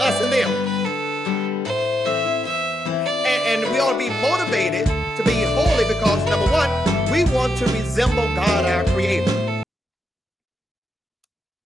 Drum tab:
HH |--------|--------|--------|x-xxx-x-|
SD |--------|--------|--------|--o---o-|
BD |--------|--------|--------|o---o---|

HH |x-xxx-x-|x-xxx-x-|
SD |--o---o-|--o---o-|
BD |o---o---|o---o---|